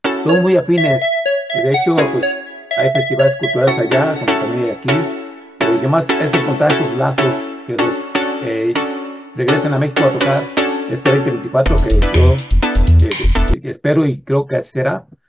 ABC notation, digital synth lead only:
X:1
M:4/4
L:1/16
Q:1/4=124
K:F#m
V:1 name="Digital synth lead"
z2 c z3 e2 e2 c z e z f z | z2 c z3 e2 e2 c z e z f z | z16 | z16 |
z16 | z16 | z16 |]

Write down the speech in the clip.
Son muy afines. De hecho, pues hay festivales culturales allá, como también hay aquí. Eh, y más es encontrar esos lazos que los eh, regresen a México a tocar este 2024, que yo eh, de, espero y creo que así será,